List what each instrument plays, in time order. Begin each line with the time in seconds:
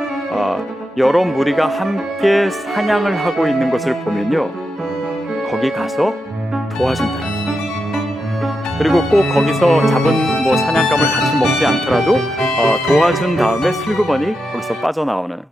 Already playing: cello D5, violin D5
0.08 violin C#4 C#5, viola C#4, cello C#5
0.33 violin B3 B4, viola B3, cello B4
0.56 viola A3, violin C#4 A4
0.68 viola A3, violin A3 E4
0.79 viola A3, violin A3 C#4
1.02 viola A3, violin C#4 A4, cello A4
1.26 violin A3 C#4, viola A3, cello C#5
1.38 violin A3 E4, viola A3
1.50 viola C#4, violin E4 A4, cello E5
1.61 viola C#4, violin C#4 E4
1.74 violin A3 C#4, viola C#4
1.85 cello D5
1.96 viola C#4, violin E4 A4, cello C#5
2.20 violin A3 C#4, viola C#4, cello E5
2.32 violin C#4 E4, viola C#4
2.44 viola D4, violin F#4 A4, cello D5
2.67 viola D4, violin F#4 A4, cello F#5
2.89 viola D4, violin F#4 A4, cello G#4
3.12 viola D4, violin F#4 A4, cello F#5
3.36 viola E3, violin E4 G#4, cello E5
3.60 viola E3, violin E4 G#4
3.83 viola E3, violin E4 G#4
4.06 viola E3, violin E4 G#4
4.30 viola F#3, violin C#4 A4
4.54 viola F#3, violin C#4 A4
4.78 viola E3, violin D4 G#4, cello B4
5.03 viola E3, violin D4 G#4
5.27 viola A3, violin C#4 A4, cello C#5
5.52 viola A3, violin C#4 A4
5.77 viola A3, violin C#4 A4
6.02 viola A3, violin C#4 A4
6.27 cello A2
6.52 viola C#4
6.74 cello E2, violin F#5 A5
6.98 viola C#4, violin C#6
7.22 cello G#2, violin E5 E6
7.47 viola D4
7.59 violin D6
7.70 cello G#2, violin C#6
7.93 viola D4, violin B5
8.17 cello A2, violin C#5
8.41 viola C#4
8.64 cello E2, violin F#5 A5
8.89 viola C#4, violin C#6
9.11 cello C#3, violin E5 E6
9.36 viola A3
9.48 violin D6
9.58 cello C#3, violin C#6
9.82 viola A3
10.05 cello C3, viola A3, violin G5 E6
10.28 cello C3, viola A3
10.51 cello C3, viola A3, violin A5 E6
10.75 cello C3, viola A3, violin A6
10.98 cello C3, viola D4, violin F#6
11.21 cello C3, viola D4, violin E6
11.44 cello C3, viola D4, violin F#5 D6
11.67 cello C3, viola D4
11.91 cello B2, viola G4, violin G5
12.14 cello B2, viola G4
12.38 cello C3, viola G4, violin E5 C6
12.63 cello C3, viola G4
12.86 cello D3, viola G4, violin D5 B5
13.12 cello D3, viola G4, violin B5
13.25 violin C6
13.36 cello D3, viola F#4, violin D5 D6
13.62 cello D3, viola F#4, violin F#5
13.86 cello G2, violin G4 B5, viola B4
14.10 violin G5
14.35 cello B2, violin F#4 A5, viola D5
14.72 violin G5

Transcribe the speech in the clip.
어, 여러 무리가 함께 사냥을 하고 있는 것을 보면요 거기 가서 도와준다라는 거예요. 그리고 꼭 거기서 잡은 뭐 사냥감을 같이 먹지 않더라도 어, 도와준 다음에 슬그머니 거기서 빠져나오는